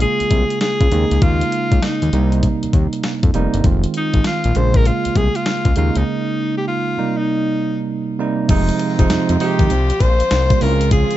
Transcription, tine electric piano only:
0.00 0.69 C#3 medium
0.00 0.69 G#3 medium
0.00 0.70 A#3 medium
0.00 0.70 F4 medium
0.92 1.90 C#3 medium
0.92 1.90 G#3 medium
0.92 1.91 A#3 medium
0.92 1.91 D#4 medium
2.13 3.12 C3 medium
2.13 3.12 G3 medium
2.13 3.12 A#3 medium
2.13 3.12 D#4 medium
3.34 3.56 C3 medium
3.34 3.56 G3 medium
3.34 3.57 A#3 medium
3.34 3.57 D#4 loud
3.65 4.32 D#3 medium
3.65 4.33 G#3 medium
3.65 4.33 C4 medium
3.65 4.33 F4 medium
4.55 5.54 C#3 medium
4.55 5.54 G#3 medium
4.55 5.54 A#3 medium
4.55 5.54 F4 medium
5.76 6.75 C#3 medium
5.76 6.75 G#3 medium
5.76 6.75 A#3 medium
5.76 6.75 D#4 medium
6.98 7.96 C3 medium
6.98 7.97 G3 medium
6.98 7.97 A#3 medium
6.98 7.97 D#4 medium
8.19 8.41 C3 medium
8.19 8.41 G3 medium
8.19 8.41 A#3 medium
8.19 8.42 D#4 medium
8.49 8.78 C3 medium
8.49 8.78 F3 medium
8.49 8.78 G#3 medium
8.49 8.79 D#4 loud
8.99 9.27 C3 medium
8.99 9.27 F3 medium
8.99 9.27 G#3 medium
8.99 9.27 D#4 loud
9.40 9.70 C3 medium
9.40 9.70 F3 medium
9.40 9.71 G#3 medium
9.40 9.71 D#4 loud
10.51 10.61 C3 medium
10.51 10.62 G3 medium
10.51 10.62 A#3 medium
10.51 10.62 F4 medium
10.61 11.16 C#3 medium
10.61 11.16 G#3 medium
10.61 11.16 C4 medium
10.61 10.70 E4 medium
10.69 11.16 F4 medium

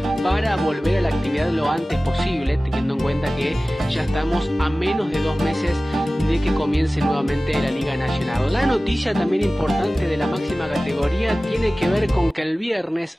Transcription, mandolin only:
0.03 0.12 A#3 medium
0.03 0.13 G4 medium
0.03 0.13 D5 medium
0.03 0.13 G5 loud
0.56 0.66 A#3 medium
0.56 0.66 G4 medium
0.56 0.66 D5 medium
0.56 0.67 G5 loud
1.10 1.19 A#3 medium
1.10 1.20 G4 medium
1.10 1.20 D5 medium
1.10 1.20 G5 medium
1.63 1.73 A#3 medium
1.63 1.73 G4 medium
1.63 1.74 D5 medium
1.63 1.74 G5 loud
2.18 2.27 C4 medium
2.18 2.27 F4 medium
2.18 2.28 C5 medium
2.18 2.28 A5 loud
2.71 2.81 C4 medium
2.71 2.81 F4 medium
2.71 2.81 C5 loud
2.71 2.82 A5 loud
3.25 3.35 C4 medium
3.25 3.35 F4 medium
3.25 3.35 C5 medium
3.25 3.35 A5 loud
3.78 3.88 C4 medium
3.78 3.88 F4 medium
3.78 3.88 C5 loud
3.78 3.88 A5 medium
4.31 4.41 A#3 medium
4.31 4.42 G4 medium
4.31 4.42 D5 medium
4.31 4.42 G5 loud
4.85 4.95 A#3 medium
4.85 4.95 G4 medium
4.85 4.95 D5 medium
4.85 4.95 G5 loud
5.39 5.49 A#3 loud
5.39 5.49 G4 medium
5.39 5.49 D5 loud
5.39 5.49 G5 medium
5.92 6.02 A#3 medium
5.92 6.02 G4 medium
5.92 6.02 D5 medium
5.92 6.03 G5 medium
6.46 6.56 A#3 medium
6.46 6.56 G4 medium
6.46 6.56 D5 loud
6.46 6.56 G5 loud
7.00 7.10 A#3 medium
7.00 7.10 G4 medium
7.00 7.10 D5 loud
7.00 7.10 G5 medium
7.53 7.63 C4 medium
7.53 7.63 F4 medium
7.53 7.63 C5 medium
7.53 7.64 A5 loud
8.07 8.17 C4 medium
8.07 8.17 F4 medium
8.07 8.17 C5 medium
8.07 8.17 A5 loud
8.60 8.70 A#3 medium
8.60 8.70 G4 loud
8.60 8.70 D5 medium
8.60 8.70 G5 medium
9.14 9.24 A#3 medium
9.14 9.24 G4 medium
9.14 9.24 D5 medium
9.14 9.24 G5 medium
9.67 9.77 A#3 medium
9.67 9.77 G4 medium
9.67 9.77 D5 medium
9.67 9.78 G5 loud
10.21 10.30 A#3 medium
10.21 10.31 G4 medium
10.21 10.31 D5 loud
10.21 10.31 G5 medium
10.74 10.84 C4 medium
10.74 10.84 F4 medium
10.74 10.84 C5 loud
10.74 10.85 A5 medium
11.28 11.38 C4 medium
11.28 11.38 F4 medium
11.28 11.38 C5 medium
11.28 11.38 A5 medium
11.81 11.91 C4 medium
11.81 11.91 F4 loud
11.81 11.91 C5 medium
11.81 11.92 A5 loud

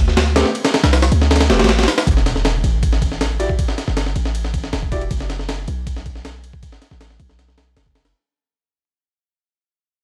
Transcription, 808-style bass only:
0.00 0.44 D2 medium
0.83 1.10 C2 medium
1.12 1.51 D2 medium
1.50 1.61 E1 loud
1.60 1.86 A1 medium
2.07 2.62 E1 loud
2.64 3.48 A1 medium
3.88 4.14 G1 medium
4.16 4.72 A1 medium
4.73 5.09 E1 medium
5.11 5.66 F#1 medium
5.68 6.52 B1 medium
6.91 7.18 A1 medium
7.20 7.76 B1 medium
7.77 8.13 F#1 medium

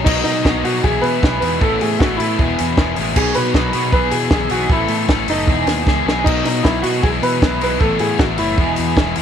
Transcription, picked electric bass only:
0.06 0.22 B1 medium
0.25 0.41 B2 medium
0.45 0.61 B1 medium
0.63 0.80 B2 medium
0.84 1.00 B1 loud
1.03 1.19 B2 medium
1.22 1.38 B1 medium
1.42 1.58 E2 medium
1.61 1.77 A1 loud
1.83 1.98 A2 medium
2.00 2.16 A1 medium
2.20 2.36 A2 medium
2.39 2.55 E1 medium
2.60 2.75 E2 medium
2.77 2.93 E1 loud
2.98 3.13 A1 medium
3.16 3.32 B1 loud
3.37 3.52 B2 medium
3.54 3.71 B1 loud
3.75 3.90 B2 medium
3.93 4.09 B1 medium
4.12 4.29 B2 medium
4.31 4.47 B1 medium
4.51 4.67 B1 medium
4.69 4.86 A1 medium
4.89 5.06 A2 medium
5.09 5.25 A1 loud
5.28 5.44 F#1 medium
5.47 5.64 E1 medium
5.67 5.84 D#2 medium
5.87 6.04 C#2 medium
6.05 6.23 B1 medium
6.26 6.42 B1 medium
6.44 6.61 B2 medium
6.65 6.81 B1 loud
6.83 7.00 B2 medium
7.03 7.20 B1 medium
7.22 7.39 B2 medium
7.42 7.58 B1 loud
7.61 7.78 B1 medium
7.81 7.97 A1 loud
8.00 8.17 A2 medium
8.19 8.36 A1 loud
8.39 8.55 F#1 medium
8.58 8.75 E1 medium
8.79 8.95 E2 medium
8.97 9.13 E1 loud
9.17 9.21 E2 medium

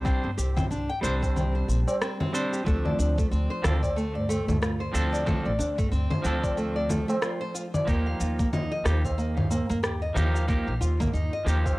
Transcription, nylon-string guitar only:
0.05 0.22 C4 loud
0.23 0.36 C5 medium
0.38 0.55 G4 medium
0.56 0.65 C4 medium
0.71 0.89 D4 medium
0.89 1.02 G5 medium
1.03 1.14 C5 medium
1.22 1.35 C5 medium
1.36 1.53 C4 medium
1.55 1.67 C5 medium
1.68 1.79 C4 medium
1.87 1.95 D5 medium
2.01 2.18 C4 medium
2.20 2.33 C4 medium
2.34 2.52 D4 medium
2.53 2.61 G4 medium
2.66 2.83 A3 loud
2.85 2.97 D5 medium
2.99 3.16 D4 loud
3.18 3.26 A3 medium
3.31 3.50 C4 medium
3.50 3.63 C5 medium
3.64 3.75 F4 medium
3.83 3.95 D5 medium
3.96 4.14 A3 medium
4.15 4.28 D5 medium
4.29 4.46 A3 medium
4.48 4.56 A3 loud
4.62 4.79 F4 loud
4.80 4.94 C5 medium
4.94 5.05 F4 medium
5.13 5.25 D5 medium
5.26 5.44 A3 medium
5.45 5.58 D5 medium
5.59 5.77 D4 loud
5.78 5.86 A3 loud
5.92 6.10 C4 loud
6.10 6.24 C5 loud
6.24 6.36 F4 loud
6.43 6.56 D5 medium
6.57 6.75 A3 medium
6.76 6.89 D5 medium
6.89 7.07 A3 loud
7.08 7.17 A3 loud
7.22 7.39 F4 loud
7.41 7.54 C5 loud
7.54 7.66 F4 medium
7.74 7.87 D5 medium
7.87 8.05 A#3 loud
8.06 8.19 F5 medium
8.20 8.38 F4 medium
8.39 8.47 A#3 loud
8.53 8.71 D#4 loud
8.72 8.85 D#5 loud
8.85 8.97 G4 loud
9.04 9.17 F5 medium
9.18 9.35 A#3 medium
9.37 9.50 F5 medium
9.51 9.68 A#3 medium
9.70 9.78 A#3 loud
9.83 10.01 G4 loud
10.02 10.15 D#5 medium
10.15 10.27 G4 loud
10.35 10.47 F5 medium
10.48 10.66 A#3 loud
10.67 10.80 F5 medium
10.81 10.98 F4 loud
11.00 11.08 A#3 loud
11.13 11.32 D#4 loud
11.33 11.46 D#5 loud
11.47 11.58 G4 loud
11.65 11.78 F5 medium

